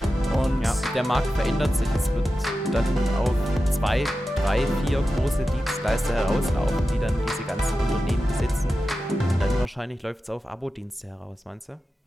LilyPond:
<<
  \new Staff \with { instrumentName = "Supersaw synth" } { \time 4/4 \key d \dorian \tempo 4 = 149 <e' e'' g'' b'' d'''>8. <e' e'' g'' b''>16 r8 <e' e'' g'' b'' d'''>16 r4 <e' e'' g'' b'' d'''>16 r16 <e' e'' g'' b'' d'''>8 r16 | <f' c'' e'' g'' a''>8. <f' c'' c'''>16 r8 <f' c'' e'' g'' a''>16 r4 <f' c'' e'' g'' a''>16 r16 <g g' b' f'' b''>8 r16 | <g g' b' f'' a''>8. <g g' b' f'' a''>16 r8 <g g' b' f'' a''>16 r4 <g g' b' f'' a''>16 r16 <d' a' c'' e'' f'' a''>8 r16 | <d' a' c'' e'' f'' g''>8. <d' a' c'' e'' f'' b''>16 r8 <d' a' c'' e'' f'' g''>16 r8. <d' a' c'' e'' f'' g''>4. |
<e' g'' b'' d'''>8. <e' e'' b''>16 r8 <e' e'' g'' b'' d'''>16 r4 <e' e'' g'' b'' d'''>16 r16 <e' e'' g'' b'' d'''>8 r16 | <f' c'' e'' g'' a''>8. <f' c'' e'' c'''>16 r8 <f' c'' e'' g'' a''>16 r4 <f' c'' e'' g'' a''>16 r16 <g g' b' f'' b''>8 r16 | }
  \new Staff \with { instrumentName = "Soft synth lead" } { \time 4/4 \key d \dorian b'8. r16 b'8 r16 a'8 r16 b'8 g'8 g'8 | r8. b'8 r16 a'8 g'8 r8. b'8 r16 | d''8. r16 d''8. b'8 r16 d''8 b'8 b'8 | r8. d''8 r16 c''8 b'8 r8. g'8 r16 |
b'8. r16 b'8 r16 a'8 r16 b'8 g'8 g'8 | r8. b'8. a'8 g'8 r8. b'8 r16 | }
  \new Staff \with { instrumentName = "Felt piano" } { \clef bass \time 4/4 \key d \dorian <d e g b e'>2.~ <d e g b e'>8 <d e g b e'>8 | <d f g c' e'>2~ <d f g c' e'>8 <d f g c' e'>4 r8 | <d g a b f'>2.~ <d g a b f'>8 <d f g c' e'>8 | <d f g c' e'>2~ <d f g c' e'>8 r4 <d f g c' e'>8 |
<d e g b e'>2.~ <d e g b e'>8 <d e g b e'>8 | <d f g c' e'>2~ <d f g c' e'>8 <d f g c' e'>4 r8 | }
  \new Staff \with { instrumentName = "808-style bass" } { \clef bass \time 4/4 \key d \dorian e,,8. e,,8. e,,16 r4 e,,8 e,,8. | f,,8. f,,8. f,,16 r4 f,,8 g,,8. | g,,8. g,,8. g,,16 r4 g,,8 d,,8. | d,,8. d,,8. d,,16 r8. d,,4. |
e,,8. e,,8. e,,16 r4 e,,8 e,,8. | f,,8. f,,8. f,,16 r4 f,8 g,,8. | }
  \new DrumStaff \with { instrumentName = "Drums" } \drummode { \time 4/4 <hh bd>8 hh16 bd16 hh8 <hh bd>8 <hc hh>8 hh8 hh8 hh8 | <hh bd>8 hh16 bd16 hh8 <hh bd>8 <hc hh>8 hh8 hh8 hh8 | <hh bd>8 hh16 bd16 hh8 <hh bd>8 <hc hh>8 hh8 hh8 hh8 | <hh bd>8 hh16 bd16 hh8 <hh bd>8 <hc hh>8 hh8 hh8 hh8 |
<hh bd>8 hh16 bd16 hh8 <hh bd>8 <hc hh>8 hh8 hh8 hh8 | <hh bd>8 hh16 bd16 hh8 <hh bd>8 <hc hh>8 hh8 hh8 hh8 | }
>>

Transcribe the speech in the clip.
Und ja, der Markt verändert sich. Es wird dann auf zwei, drei, vier große Dienstleister herauslaufen, die dann diese ganzen Unternehmen besitzen. Und dann wahrscheinlich läuft es auf Abo-Dienste heraus, meinst du?